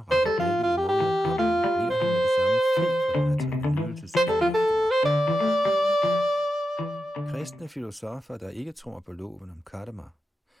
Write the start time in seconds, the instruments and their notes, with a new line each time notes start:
0.11 alto saxophone C5, muted clean electric guitar stroke
0.25 clean electric guitar G3, alto saxophone A4
0.38 clean electric guitar F3, alto saxophone F4
0.63 alto saxophone F4
0.77 alto saxophone G4
0.89 alto saxophone G4
1.00 clean electric guitar E3
1.25 clean electric guitar E3
1.38 clean electric guitar A3, alto saxophone F4
1.64 clean electric guitar G3
1.90 alto saxophone C5
2.02 clean electric guitar F3
2.77 clean electric guitar E3
3.15 clean electric guitar D3
3.40 clean electric guitar C3
3.52 clean electric guitar C3
3.64 clean electric guitar D3
3.77 clean electric guitar E3
4.15 clean electric guitar F3, alto saxophone C5
4.28 clean electric guitar G3, alto saxophone A4
4.41 clean electric guitar F3, alto saxophone F4
4.54 alto saxophone A4
4.91 alto saxophone C5
5.03 clean electric guitar D3, alto saxophone D5
5.28 clean electric guitar E3
5.40 clean electric guitar A3
5.65 clean electric guitar G3
6.03 clean electric guitar F3
6.79 clean electric guitar E3
7.16 clean electric guitar D3
7.41 clean electric guitar C3
7.53 clean electric guitar C3
7.66 muted clean electric guitar stroke
7.77 clean electric guitar E3